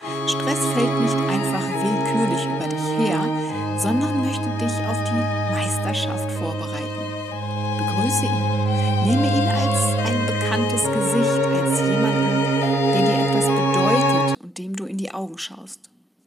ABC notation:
X:1
M:4/4
L:1/8
Q:1/4=67
K:Ab
V:1 name="Violin"
d'3 b a2 g2 | a6 e2 | a3 g f2 e2 | d2 e2 f2 a2 |]
V:2 name="Violin"
A4 B2 B2 | c2 e3 d c2 | c8 | B8 |]
V:3 name="Viola"
_F4 F2 E2 | E8 | z4 c d c A | B2 B2 A2 d2 |]
V:4 name="Cello" clef=bass
D,4 D,2 E,2 | A,,8 | A,,8 | D,8 |]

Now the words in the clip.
Stress fällt nicht einfach willkürlich über dich her, sondern möchte dich auf die Meisterschaft vorbereiten. Begrüße ihn. Nehme ihn als ein bekanntes Gesicht, als jemanden, der dir etwas bedeutet und dem du in die Augen schaust.